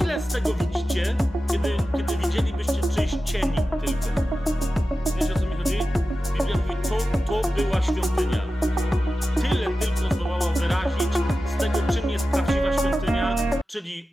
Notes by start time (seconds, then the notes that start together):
Already playing: B1 D#4 F#4 A#4 B4
0.00 F#4, kick, shaker
0.16 D#4
0.30 shaker
0.45 D#4, shaker
0.60 C#2 G#3 C#4 F4, kick, shaker
0.75 F4
0.90 C#4, shaker
1.04 shaker
1.19 C#4, kick, shaker
1.35 F4
1.49 F4, shaker
1.64 C#4, shaker
1.79 kick, shaker
1.94 C#4
2.08 F4, shaker
2.23 F4, shaker
2.38 C#4, kick, shaker
2.68 C#4, shaker
2.83 F4, shaker
2.97 D#1 A#3 D#4 F#4 C#5, kick, shaker
3.12 C#4
3.27 shaker
3.42 C#4, shaker
3.57 D#4, kick, shaker
3.72 D#4
3.87 C#4, shaker
4.02 shaker
4.17 C#4, kick, shaker
4.32 D#4
4.46 D#4, shaker
4.61 C#4, shaker
4.76 kick, shaker
4.91 C#4
5.06 D#4, shaker
5.21 D#4, shaker
5.35 F#1 C#4 F4 A#4, kick, shaker
5.65 C#4, shaker
5.80 F4, shaker
5.95 F4, kick, shaker
6.10 C#4
6.25 shaker
6.40 C#4, shaker
6.55 F4, kick, shaker
6.69 F4
6.84 C#4, shaker
6.99 shaker
7.14 C#4, kick, shaker
7.29 F4
7.43 F4, shaker
7.58 C#4, shaker
7.73 B1 D#4 B4, kick, shaker
7.88 D#4
8.03 F#4, shaker
8.18 F#4, shaker
8.33 D#4, kick, shaker
8.62 D#4, shaker
8.77 F#4, shaker
8.92 F#4, kick, shaker
9.07 D#4
9.22 shaker
9.36 D#4, shaker
9.51 F#4, kick, shaker
9.66 F#4
9.81 D#4, shaker
9.96 shaker
10.11 C#2 G#3 C#4 F4, kick, shaker
10.25 F4
10.41 F4, shaker
10.55 C#4, shaker
10.70 kick, shaker
10.85 C#4
11.00 F4, shaker
11.15 F4, shaker
11.30 C#4, kick, shaker
11.60 C#4, shaker
11.74 F4, shaker
11.89 F4, kick, shaker
12.04 C#4
12.19 shaker
12.33 C#4, shaker
12.48 D#1 A#3 C#4 D#4 F#4 C#5, kick, shaker
12.78 C#4, shaker
12.93 D#4, shaker
13.07 A#3 D#4, kick, shaker
13.22 C#4
13.37 shaker
13.52 C#4, shaker